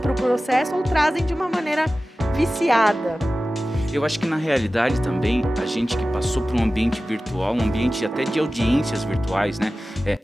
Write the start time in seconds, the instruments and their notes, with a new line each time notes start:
0.03 upright piano D3 F#3 B3 D4 F#4, kick
0.17 snare, closed hi-hat
0.51 upright piano D3 F#3 B3 D4 F#4, closed hi-hat
0.85 kick, closed hi-hat
1.19 kick, closed hi-hat
1.53 snare, closed hi-hat
1.73 closed hi-hat
1.86 kick, closed hi-hat
2.19 upright bass F#1, upright piano E3 F#3 A3 C#4 E4, kick, closed hi-hat
2.56 closed hi-hat
2.73 upright piano E3 F#3 A3 C#4 E4
2.87 snare, closed hi-hat
3.08 muted upright bass stroke
3.20 upright bass A1, upright piano E3 F#3 A3 C#4 E4, kick, closed hi-hat
3.56 closed hi-hat
3.74 kick
3.88 closed hi-hat
4.23 snare, closed hi-hat
4.56 upright bass F#1, closed hi-hat
4.88 upright bass B1, upright piano D3 F#3 B3 D4 F#4, kick, closed hi-hat
5.23 kick, closed hi-hat
5.43 upright piano D3 F#3 B3 D4 F#4, kick
5.56 snare, closed hi-hat
5.78 muted upright bass stroke
5.90 upright bass C#2, upright piano B2 F#3 B3 D4 F#4, closed hi-hat
6.24 kick, closed hi-hat
6.58 kick, closed hi-hat
6.92 snare, closed hi-hat
7.26 upright bass B1, closed hi-hat
7.58 upright bass F#1, upright piano E3 F#3 A3 C#4 E4, kick, closed hi-hat
7.95 closed hi-hat
8.12 upright piano E3 F#3 A3 C#4 E4
8.26 snare, closed hi-hat
8.48 muted upright bass stroke
8.59 upright bass A1, upright piano E3 F#3 A3 C#4 E4, kick, closed hi-hat
8.95 closed hi-hat
9.14 kick
9.28 closed hi-hat
9.62 snare, closed hi-hat
9.96 upright bass F#1, closed hi-hat